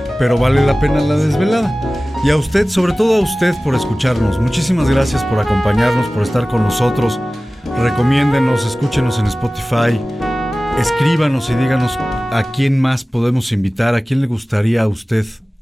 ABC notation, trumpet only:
X:1
M:4/4
L:1/8
Q:"Swing" 1/4=189
K:Ebphr
V:1 name="Trumpet"
z8 | z8 | z8 | z8 |
G2 A2 B2 z G- | G6- G z | G2 A2 B2 z G- | G4- G z3 |
G2 A2 B2 z G- | G6- G z |]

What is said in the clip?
pero vale la pena la desvelada. Y a usted, sobre todo a usted por escucharnos. Muchísimas gracias por acompañarnos, por estar con nosotros. Recomiéndenos, escúchenos en Spotify, escríbanos y díganos a quién más podemos invitar, a quién le gustaría a usted